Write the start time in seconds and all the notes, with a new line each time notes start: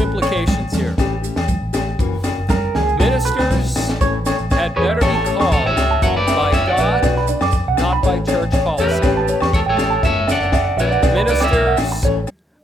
Already playing: A1 E3 A3 B4
0.00 C#4 A4
0.22 A3 C#5, snare, muted conga, low agogo, maracas
0.35 A1, maracas
0.47 kick, snare, high conga, low agogo, maracas
0.72 E2 A3 C#4 A4, snare, muted conga, high conga, maracas
0.86 snare
0.97 A1 E3 A3 C#4 G4, kick, snare, muted conga, low agogo, maracas
1.22 A3 C#4 G4, maracas
1.36 E2, snare, low agogo, maracas
1.48 kick, high conga, maracas
1.62 A1
1.73 A1 A3 G4, snare, low agogo, maracas
1.99 F#1 E3 A#3 C#4 F#4, kick, muted conga, maracas
2.24 C#4 F#4, snare, muted conga, low agogo, maracas
2.28 A#3
2.38 F#1
2.49 A#4, kick, snare, high conga, low agogo, maracas
2.74 C#2 A#3 C#4 F#4 G#4, snare, muted conga, low conga
2.88 maracas
2.99 B1 F#3 B3 D4 F#4 A4, kick, snare, muted conga, high conga, low agogo, maracas
3.25 B3 F#4 B4, muted nylon-string guitar stroke, maracas
3.39 D2, snare, low agogo
3.50 B1 E3 B3 E4 F#4, kick, snare, high conga, maracas
3.76 A1 B3 E4 F#4, snare, low agogo, maracas
3.89 snare, maracas
4.01 A1 E3 A3 C#4 A4 C#5, kick, snare, maracas
4.26 A3 C#4 A4 C#5, snare, low agogo, maracas
4.38 A1, maracas
4.50 C#5, kick, snare, low agogo, maracas
4.76 E2 C#4 G#4 A4 B4 C#5
4.81 A3
4.89 E5
5.01 A1 E3 A3 C#4 G4 A4 C#5, kick, snare, low agogo, maracas
5.15 A5, snare
5.26 C#4 G4 C#5, maracas
5.30 A3
5.40 E2 C#6, snare, low agogo, maracas
5.52 A4 C#5, kick, snare, maracas
5.65 A1 C#5 E5, muted clean electric guitar stroke
5.76 C#2 A3 C#4 G4, snare, low agogo, maracas
5.91 A5
6.02 F#1 E3 A#3 C#4 F#4 C#5 E5 F#5, kick, maracas
6.16 B4 D5
6.27 A#3 C#4 F#4 E5, snare, low agogo, maracas
6.40 F#1, maracas
6.52 C#5 E5, kick, snare, low agogo, maracas
6.67 D5 F#5
6.76 A#1 A#3 C#4 F#4 B4 D5 E5, snare, maracas
6.92 F#5
7.02 B1 F#3 B3 D4 F#4 D5, kick, snare, low agogo, maracas
7.16 B5, snare
7.26 B3 D4 F#4 D5, maracas
7.41 F#2 D6, snare, low agogo, maracas
7.52 kick, snare, maracas
7.67 B1 F#5
7.77 B1 B3 D4 F#4, snare, low agogo, maracas
7.93 B5
8.03 A1 E3 A3 C#4 A4 C#5, kick, snare, maracas
8.27 A3 C#4 A4 C#5, snare, low agogo, maracas
8.41 A1, maracas
8.52 C#5, kick, snare, low agogo, maracas
8.78 E2 A3 C#4 G4 A4 B4 C#5, maracas
8.91 E5
9.02 A1 E3 A3 C#4 G4 C#5, kick, snare, low agogo, maracas
9.17 A5
9.27 A3 C#4 G4 C#5, maracas
9.40 E2 C#6, snare, low agogo, maracas
9.53 A4 C#5, kick, snare, maracas
9.66 A1 A4 C#5 G5
9.77 A1 A3 C#4 G4, snare, low agogo, maracas
9.90 A5
10.03 F#1 E3 A#3 C#4 F#4 C#5 E5, kick, snare, maracas
10.27 A#3 C#4 F#4 D5 E5 F#5, snare, low agogo, maracas
10.41 F#1, maracas
10.52 E5, kick, snare, low agogo, maracas
10.77 A#1 C#4 F#4 B4 D5 E5, maracas
10.81 A#3
10.92 F#5, maracas
11.03 B1 B3 D4 F#4 D5, kick, snare, low agogo, maracas
11.17 B5
11.27 C#2 D4 F#4 B4 D5, maracas
11.40 C#5 E5 D6, snare, low agogo, maracas
11.52 B1, kick, maracas
11.67 F#5
11.77 A1 D4 F#4, snare, low agogo, maracas
11.91 muted clean electric guitar stroke, maracas
12.02 A1 E3 A3 C#4 A4 C#5, kick, snare, muted conga, maracas
12.27 A4, low agogo, maracas